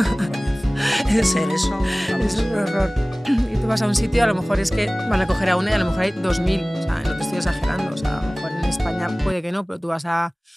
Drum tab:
RD |x-xxx-xxx-xxx-xx|x-xxx-xxx-xxx-xx|x-xxx-xxx-xxx-xx|x-xxx-xxx-xxx-xx|
SD |r-r--r-r-r-r---r|r-r--r-r-r-r---r|r-r--r-r-r-r--r-|r-r--r-r-r-r--r-|
BD |o--oo--oo--oo--o|o--oo--oo--oo--o|o--oo--oo--oo--o|o--oo--oo--oo--o|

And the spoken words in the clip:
Coñazo. Tiene que Eso- ser eso. Vamos. Es un horror. Y tú vas a un sitio a lo mejor es que van a coger a una y a lo mejor hay 2.000. O sea, no te estoy exagerando. O sea, a lo mejor en España puede que no, pero tú vas a